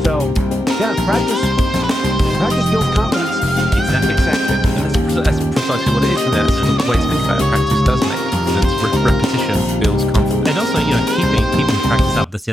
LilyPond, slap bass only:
\new Staff \with { instrumentName = "Slap bass" } { \clef bass \time 4/4 \key aes \major \tempo 4 = 98 c,8 c,8 r8 bes,,8 r16 c,16 r16 bes,,16 r16 c,16 f,,16 g,,16 | f,,8 f,,8 r8 f,,8 r16 g,,16 aes,,16 bes,,16 r16 c,16 bes,,16 des,16 | ees,8 ees,8 r8 des,8 r16 ees,16 r16 des,16 r16 ees,16 bes,,16 c,16 | des,8 des,8 r8 f,8. r16 des,8 r8 bes,,8 |
c,8 c,8 r8 bes,,8 r16 c,16 r16 bes,,16 r16 c,16 f,,16 g,,16 | }